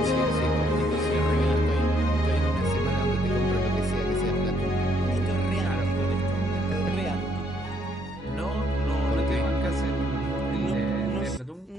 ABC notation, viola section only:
X:1
M:12/8
L:1/8
Q:3/8=87
K:C#dor
V:1 name="Viola section"
[^B,G] [G,D] [B,G] [G,D] [B,G] [G,D] [B,G] [G,D] [B,G] [G,D] [B,G] [G,D] | [G,G]3 [G,G]3 [G,G]3 [G,G]3 | [G,G]8- [G,G]3 z | E12 |]